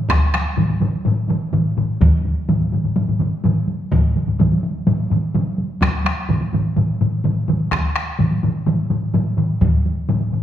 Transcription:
0.10 taiko rim medium
0.10 taiko loud
0.10 taiko high medium
0.34 taiko rim medium
0.34 taiko high medium
0.46 taiko high soft
0.57 taiko low-mid medium
0.57 taiko mid loud
0.57 taiko high medium
0.70 taiko high medium
0.81 taiko low-mid loud
0.81 taiko mid medium
0.81 taiko high medium
0.93 taiko high soft
1.05 taiko low-mid loud
1.05 taiko mid loud
1.05 taiko high medium
1.17 taiko high soft
1.29 taiko low-mid loud
1.29 taiko mid medium
1.29 taiko high medium
1.41 taiko high soft
1.53 taiko low-mid loud
1.53 taiko mid loud
1.53 taiko high medium
1.65 taiko high soft
1.77 taiko low-mid medium
1.77 taiko mid medium
1.77 taiko high medium
1.89 taiko high soft
2.01 taiko loud
2.01 taiko low-mid medium
2.01 taiko mid loud
2.01 taiko high medium
2.25 taiko high medium
2.37 taiko high soft
2.49 taiko low-mid medium
2.49 taiko mid loud
2.49 taiko high medium
2.61 taiko high medium
2.72 taiko low-mid medium
2.72 taiko mid medium
2.72 taiko high medium
2.84 taiko low-mid medium
2.84 taiko mid medium
2.84 taiko high soft
2.96 taiko low-mid medium
2.96 taiko mid medium
2.96 taiko high medium
3.08 taiko low-mid medium
3.08 taiko mid medium
3.08 taiko high soft
3.19 taiko low-mid medium
3.19 taiko mid loud
3.19 taiko high medium
3.31 taiko high soft
3.44 taiko low-mid loud
3.44 taiko mid loud
3.44 taiko high medium
3.56 taiko high soft
3.68 taiko high medium
3.80 taiko high soft
3.92 taiko loud
3.92 taiko low-mid medium
3.92 taiko mid loud
3.92 taiko high medium
4.04 taiko high soft
4.16 taiko low-mid medium
4.16 taiko mid medium
4.16 taiko high medium
4.28 taiko low-mid medium
4.28 taiko mid medium
4.28 taiko high soft
4.39 taiko medium
4.39 taiko low-mid loud
4.39 taiko mid loud
4.39 taiko high medium
4.52 taiko high medium
4.64 taiko high medium
4.75 taiko high soft
4.87 taiko low-mid loud
4.87 taiko mid loud
4.87 taiko high medium
4.99 taiko high soft
5.10 taiko low-mid medium
5.10 taiko mid loud
5.10 taiko high medium
5.23 taiko high soft
5.34 taiko low-mid loud
5.34 taiko mid medium
5.34 taiko high medium
5.47 taiko high soft
5.58 taiko high medium
5.70 taiko high soft
5.82 taiko rim medium
5.82 taiko loud
5.82 taiko high medium
5.94 taiko high soft
6.05 taiko rim medium
6.05 taiko high medium
6.18 taiko high soft
6.29 taiko low-mid loud
6.29 taiko mid loud
6.29 taiko high medium
6.41 taiko high medium
6.53 taiko low-mid loud
6.53 taiko mid medium
6.53 taiko high medium
6.65 taiko high soft
6.76 taiko low-mid loud
6.76 taiko mid medium
6.76 taiko high medium
6.88 taiko high soft
7.01 taiko low-mid medium
7.01 taiko mid medium
7.01 taiko high medium
7.12 taiko high soft
7.24 taiko low-mid medium
7.24 taiko mid loud
7.24 taiko high medium
7.36 taiko high soft
7.48 taiko low-mid loud
7.48 taiko mid loud
7.48 taiko high medium
7.60 taiko high soft
7.72 taiko rim medium
7.72 taiko medium
7.72 taiko high medium
7.84 taiko high soft
7.96 taiko rim medium
8.08 taiko high soft
8.19 taiko low-mid medium
8.19 taiko mid loud
8.19 taiko high medium
8.31 taiko high medium
8.43 taiko low-mid loud
8.43 taiko mid loud
8.43 taiko high medium
8.54 taiko high soft
8.66 taiko low-mid loud
8.66 taiko mid medium
8.66 taiko high medium
8.79 taiko high soft
8.90 taiko low-mid medium
8.90 taiko mid medium
8.90 taiko high medium
9.03 taiko high soft
9.14 taiko low-mid loud
9.14 taiko mid medium
9.14 taiko high medium
9.26 taiko high soft
9.37 taiko low-mid loud
9.37 taiko mid medium
9.37 taiko high medium
9.50 taiko high soft
9.61 taiko medium
9.61 taiko low-mid medium
9.61 taiko mid loud
9.61 taiko high medium
9.74 taiko high soft
9.86 taiko high medium
9.97 taiko high soft
10.09 taiko low-mid medium
10.09 taiko mid loud
10.09 taiko high medium
10.21 taiko high medium
10.32 taiko low-mid medium
10.32 taiko mid medium

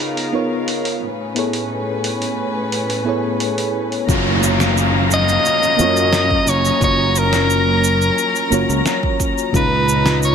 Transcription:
0.00 0.98 C#3 medium
0.00 0.28 B3 medium
0.00 1.00 B3 medium
0.00 0.29 D#4 medium
0.00 0.99 D#4 medium
0.00 0.29 F4 medium
0.00 0.30 A#4 medium
0.00 0.98 A#4 medium
0.00 0.31 C#5 medium
0.00 0.98 F5 medium
0.00 open hi-hat medium
0.17 open hi-hat soft
0.33 0.99 B3 medium
0.33 0.99 D#4 medium
0.33 1.00 F4 medium
0.33 1.00 A#4 medium
0.33 1.00 C#5 medium
0.68 open hi-hat medium
0.85 open hi-hat soft
1.02 4.06 A2 medium
1.02 4.06 C#4 medium
1.02 4.06 B4 medium
1.35 3.02 B3 medium
1.35 3.02 E4 medium
1.35 3.03 G#4 medium
1.35 3.03 A4 medium
1.35 open hi-hat medium
1.39 3.04 C#5 medium
1.53 open hi-hat soft
2.04 open hi-hat medium
2.22 open hi-hat soft
2.72 open hi-hat medium
2.90 open hi-hat soft
3.04 4.04 B3 medium
3.04 4.04 E4 medium
3.04 4.05 G#4 medium
3.04 4.05 A4 medium
3.09 4.06 C#5 medium
3.40 open hi-hat medium
3.58 open hi-hat soft
3.92 open hi-hat soft
4.07 5.36 F#1 loud
4.07 9.50 F#3 medium
4.07 5.74 A#3 medium
4.07 5.75 C#4 medium
4.07 9.50 C#4 medium
4.07 5.75 F4 medium
4.07 5.76 F#4 medium
4.07 5.76 C#5 medium
4.07 6.79 F5 medium
4.07 10.35 A#5 medium
4.07 kick loud
4.07 downlifter medium
4.07 shaker soft
4.43 shaker medium
4.60 snare medium
4.60 shaker soft
4.77 shaker soft
5.11 6.51 D#5 loud
5.11 shaker medium
5.28 shaker soft
5.45 shaker soft
5.63 shaker soft
5.77 6.38 F#2 medium
5.77 6.76 A#3 medium
5.77 6.77 C#4 medium
5.77 6.77 F4 medium
5.77 6.78 F#4 medium
5.77 shaker medium
5.81 6.78 C#5 medium
5.96 shaker soft
6.13 snare medium
6.13 shaker soft
6.31 kick medium
6.47 6.69 F#1 medium
6.47 6.82 C#5 loud
6.47 shaker medium
6.65 shaker soft
6.80 8.08 F#1 loud
6.80 8.47 A#3 medium
6.80 8.47 C#4 medium
6.80 8.48 F4 medium
6.80 8.49 F#4 medium
6.80 kick loud
6.80 shaker soft
6.84 7.20 C#5 loud
6.84 8.49 C#5 medium
7.16 9.21 A#4 medium
7.16 shaker medium
7.33 snare medium
7.33 shaker soft
7.50 shaker soft
7.84 shaker medium
8.01 shaker soft
8.18 shaker soft
8.35 shaker soft
8.50 8.63 F#1 medium
8.50 9.49 A#3 medium
8.50 9.50 C#4 medium
8.50 9.50 F4 medium
8.50 9.51 F#4 medium
8.50 9.51 C#5 medium
8.50 shaker medium
8.69 8.80 C#2 loud
8.69 shaker soft
8.86 snare medium
8.86 shaker soft
9.03 kick loud
9.20 kick loud
9.20 shaker medium
9.38 shaker soft
9.52 10.35 C#2 loud
9.52 10.35 A#2 medium
9.52 10.35 C#3 medium
9.52 10.35 C#4 medium
9.52 10.35 D#4 medium
9.52 10.35 F4 medium
9.52 10.35 B4 medium
9.52 kick loud
9.52 shaker soft
9.56 10.19 B4 loud
9.89 shaker medium
10.06 snare medium
10.06 shaker soft
10.23 10.35 C#5 loud
10.23 shaker soft

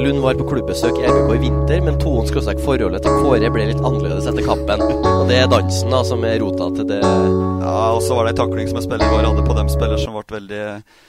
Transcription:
0.00 1.04 C#2 medium
0.00 1.04 C#3 medium
0.00 0.79 E4 medium
0.00 0.79 G#4 medium
0.00 0.80 B4 medium
0.00 0.80 C#5 medium
0.82 1.06 E4 soft
0.82 1.07 G#4 soft
0.82 1.08 B4 soft
0.82 1.08 C#5 medium
1.06 3.02 C#2 medium
1.06 3.02 C#3 medium
1.06 3.01 D#4 medium
1.06 3.02 E4 medium
1.06 3.02 G#4 medium
1.06 3.03 C#5 medium
3.05 5.00 C#2 medium
3.05 5.00 C#3 medium
3.05 4.75 D#4 medium
3.05 4.76 E4 medium
3.05 4.76 G#4 medium
3.05 4.77 C#5 medium
4.79 5.04 D#4 medium
4.79 5.04 E4 soft
4.79 5.05 G#4 soft
4.79 5.04 C#5 medium
5.03 6.99 F#2 medium
5.03 6.98 C#4 medium
5.03 6.99 F#4 medium
5.03 6.99 A4 medium
5.03 6.99 C#5 medium
7.02 8.97 F#2 medium
7.02 8.97 C#4 medium
7.02 8.97 F#4 medium
7.02 8.97 A4 medium
7.02 8.98 C#5 medium
9.00 10.06 C#2 medium
9.00 10.06 C#3 medium
9.00 10.06 D#4 medium
9.00 10.06 E4 medium
9.00 10.06 G#4 medium
9.00 10.06 C#5 medium

